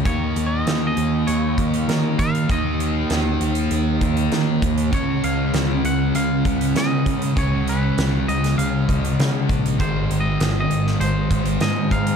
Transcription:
<<
  \new Staff \with { instrumentName = "Clean electric guitar" } { \time 4/4 \key des \major \tempo 4 = 99 \tuplet 3/2 { des''4 ees''8~ ees''8 ees''4 } des''4. f''8 | ees''2 r2 | des''8 f''4 ges''8 f''4 ees''4 | des''8 ces''4 ees''8 f''4 r4 |
\tuplet 3/2 { c''4 ees''8~ ees''8 ees''4 } c''4 ees''8 f''8 | }
  \new Staff \with { instrumentName = "Distorted electric guitar" } { \clef bass \time 4/4 \key des \major <ees bes ees'>1 | <ees bes ees'>1 | <des aes des'>1 | <des aes des'>1 |
<aes, ees aes>1 | }
  \new Staff \with { instrumentName = "Picked electric bass" } { \clef bass \time 4/4 \key des \major ees,8 ees,8 ees,8 ees,8 ees,8 ees,8 ees8 ees8 | ees,4 ees,8 ees,8 ees,8 ees,8 ees8 ees,8 | des,8 des,8 des,8 des,8 des,8 des,8 des8 des8 | des,4 des,8 des,8 des,8 des,8 des8 bes,,8 |
aes,,8 aes,,8 aes,,8 aes,,8 aes,,8 aes,,8 aes,8 aes,8 | }
  \new DrumStaff \with { instrumentName = "Drums" } \drummode { \time 4/4 <hh bd>8 hh8 <hh sn>8 hh8 hh8 <hh bd>16 hh16 <hh sn>8 <hh bd>16 hh16 | <hh bd>8 hh8 <hh sn>8 hh16 hh16 hh8 <hh bd>16 hh16 <hh sn>8 <hh bd>16 hh16 | <hh bd>8 hh8 <hh sn>8 hh8 hh8 <hh bd>16 hh16 <hh sn>8 <hh bd>16 hh16 | <hh bd>8 hh8 <hh sn>8 hh16 <hh sn>16 hh8 <hh bd>16 hh16 <hh sn>8 <hh bd>16 hh16 |
<hh bd>8 hh8 <hh sn>8 hh16 sn16 hh8 <hh bd>16 hh16 <hh sn>8 <hh bd>16 hh16 | }
>>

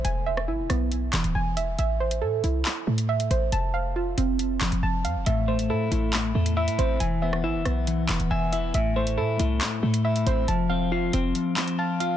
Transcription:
<<
  \new Staff \with { instrumentName = "Synth pluck" } { \time 4/4 \key a \minor \tempo 4 = 138 gis''8 e''8 e'8 b4 e8 gis''8 e''8 | e''8 c''8 a'8 e'4 a8 e''8 c''8 | a''8 f''8 f'8 c'4 f8 a''8 f''8 | e''8 c''8 a'8 e'4 a8 e''8 c''8 |
gis''8 e''8 e'8 b4 e8 gis''8 e''8 | e''8 c''8 a'8 e'4 a8 e''8 c''8 | a''8 f''8 f'8 c'4 f8 a''8 f''8 | }
  \new Staff \with { instrumentName = "Clean electric guitar" } { \time 4/4 \key a \minor r1 | r1 | r1 | a,8 a8 e'8 a8 a,8 a8 e'8 c'8 |
e8 b8 e''8 b8 e8 b8 e''8 e'8 | a,8 a8 e'8 a8 a,8 a8 e'8 c'8 | f8 c'8 f''8 c'8 f8 c'8 f''8 f'8 | }
  \new Staff \with { instrumentName = "808-style bass" } { \clef bass \time 4/4 \key a \minor e,,4 gis,,16 e,,16 b,,4 e,,16 d,,16 e,,4 | a,,4 a,8 c,8 r8 a,4 a,,8 | f,,4. f,,4 f,,16 f,,16 f,,8 f,16 f,,16 | a,,4 a,8 a,,4 e,8. a,16 a,,8 |
e,,4 gis,,16 e,,16 b,,4 e,,16 d,,16 e,,4 | a,,4 a,8 c,8 r8 a,4 a,,8 | f,,4. f,,8 r2 | }
  \new DrumStaff \with { instrumentName = "Drums" } \drummode { \time 4/4 hh8. ss16 r8 <hh ss>8 hh8 <hc hh>16 hh16 r8 hh8 | hh8. hh16 r8 hh8 <hc hh>8. hh16 r16 hh16 hh8 | hh4 r8 hh8 hh8 <hc hh>16 hh16 r8 hh8 | hh8. hh16 r8 hh8 <hc hh>8. hh16 r16 hh16 hh8 |
hh8. ss16 r8 <hh ss>8 hh8 <hc hh>16 hh16 r8 hh8 | hh8. hh16 r8 hh8 <hc hh>8. hh16 r16 hh16 hh8 | hh4 r8 hh8 hh8 <hc hh>16 hh16 r8 hh8 | }
>>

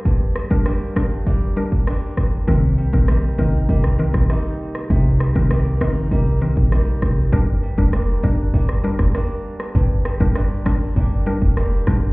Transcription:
<<
  \new Staff \with { instrumentName = "Synth pluck" } { \time 4/4 \key c \minor \tempo 4 = 99 r8. <g d' bes'>16 r8 <g d' bes'>16 r8. <g d' bes'>16 r4 r16 | <ees c' bes'>8. <ees c' bes'>16 r8 <ees c' bes'>16 r8. <ees c' bes'>16 r4 r16 | r8. <ees c' bes'>16 r8 <ees c' bes'>16 r8. <ees c' bes'>16 r4 r16 | <g d' bes'>8. <g d' bes'>16 r8 <g d' bes'>16 r8. <g d' bes'>16 r4 r16 |
r8. <g d' bes'>16 r8 <g d' bes'>16 r8. <g d' bes'>16 r8. <g d' bes'>16 r16 | }
  \new Staff \with { instrumentName = "Steel-string acoustic guitar" } { \time 4/4 \key c \minor <g, g bes d'>8 g8 <g bes d'>8 d'8 <g bes d'>4 <g bes d'>4 | c8 g8 <g bes ees'>8 ees'8 <g bes ees'>4 <g bes ees'>4 | c8 g8 <g bes ees'>8 ees'8 <g bes ees'>4 <g bes ees'>4 | g,8 g8 <g bes d'>8 d'8 <g bes d'>4 <g bes d'>4 |
g,8 g8 <g bes d'>8 d'8 <g bes d'>4 <g bes d'>4 | }
  \new Staff \with { instrumentName = "FM bass" } { \clef bass \time 4/4 \key c \minor r1 | c,8. bes,,8. c,8 c,8. bes,,16 r4 | c,8. c,8. r8 c,8. bes,,8. c,8 | g,,8. f,,8. g,,8 g,,8. f,,16 r4 |
g,,8. g,,8. r8 g,,8. f,,8. g,,8 | }
  \new DrumStaff \with { instrumentName = "Drums" } \drummode { \time 4/4 bd8 ss16 bd16 ss8 <bd ss>8 bd8. bd16 ss8 <bd ss>8 | bd8. bd16 ss8 bd8 bd16 ss8 <bd ss>16 ss8. ss16 | bd8 ss16 bd16 ss8 <bd ss>8 bd8. bd16 ss8 <bd ss>8 | bd8. bd16 ss8 bd8 bd16 ss8 <bd ss>16 ss8. ss16 |
bd8 ss16 bd16 ss8 <bd ss>8 bd8. bd16 ss8 <bd ss>8 | }
>>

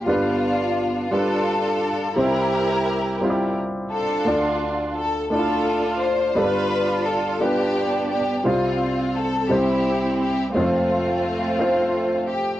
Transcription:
<<
  \new Staff \with { instrumentName = "String section" } { \time 6/8 \key g \dorian \tempo 4. = 57 << { f'4. a'4. | bes'2 r8 a'8~ | a'8 r8 a'8 a'4 c''8 | b'4 a'8 g'4 g'8 |
f'4 a'8 g'4 g'8 | f'2~ f'8 g'8 | } \\ { <b d'>4. <d' f'>4. | <e' g'>2 r8 <d' f'>8~ | <d' f'>4 r8 <d' f'>4. | <d' f'>4. <b d'>4. |
c'4. <c' e'>4. | <a c'>2~ <a c'>8 r8 | } >> }
  \new Staff \with { instrumentName = "Grand piano" } { \time 6/8 \key g \dorian <g d' f' b'>4 r8 <g d' f' b'>4 r8 | <g c' ees' e' c''>4 r8 <g c' e' f' g'>4 r8 | <a d' f' d''>4 r8 <a d' e' f' d''>4 r8 | <g d' f' a' b'>4 r8 <g d' f' b'>4 r8 |
<g c' f' c''>4 r8 <g c' e' c''>4 r8 | <aes a c' f' c''>4 r8 <a c' f' c''>4 r8 | }
  \new Staff \with { instrumentName = "Grand piano" } { \clef bass \time 6/8 \key g \dorian <g,, g,>2. | <c, c>2. | <d, d>2. | <g,, g,>2. |
<c, c>4. <c, c>4. | <f,, f,>2. | }
>>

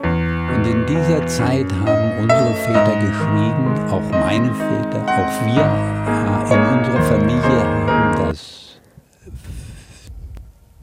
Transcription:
<<
  \new Staff \with { instrumentName = "Grand piano" } { \time 6/8 \key gis \phrygian \tempo 4. = 43 r2 dis''8 e''8 | dis''4. dis''4 fis''8 | \key aes \major ees''4 des''8 c''8 c''8 bes'8 | }
  \new Staff \with { instrumentName = "Grand piano" } { \time 6/8 \key gis \phrygian e,8 b,8 e8 fis,8 cis8 a8 | gis,8 dis8 gis8 bis8 dis'8 bis8 | \key aes \major <aes,, aes,>8 <bes ees' aes'>8 <bes ees' aes'>8 ees,8 <bes ees' aes'>8 <bes ees' aes'>8 | }
>>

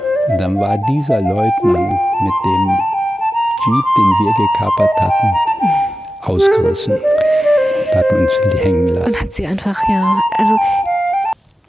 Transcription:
\new Staff \with { instrumentName = "Flute" } { \time 3/4 \key g \dorian \tempo 4 = 112 c''16 d''16 e''8 f''16 g''16 a''8 e''16 f''16 g''8 | f'16 f''16 g''8 a''16 c'''16 bes''8 g''16 a''16 g''8 | \key bes \major a''16 bes''8 c'''16 d'''16 c'''8 bes''16 a''16 bes''8 c'''16 | ees''16 a''16 g''8 bes''16 a''16 g''8 r4 |
g'16 a'16 bes'8 c''16 d''16 ees''8 d''16 c''8 ees''16 | c''4 bes'4 r4 | \key a \phrygian a''8 c'''16 bes''16 a''8 g''8 f''8 g''16 a''16 | }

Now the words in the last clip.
Und dann war dieser Leutnant mit dem Jeep, den wir gekapert hatten, ausgerissen hat uns hängen lassen. Und hat sie einfach, ja, also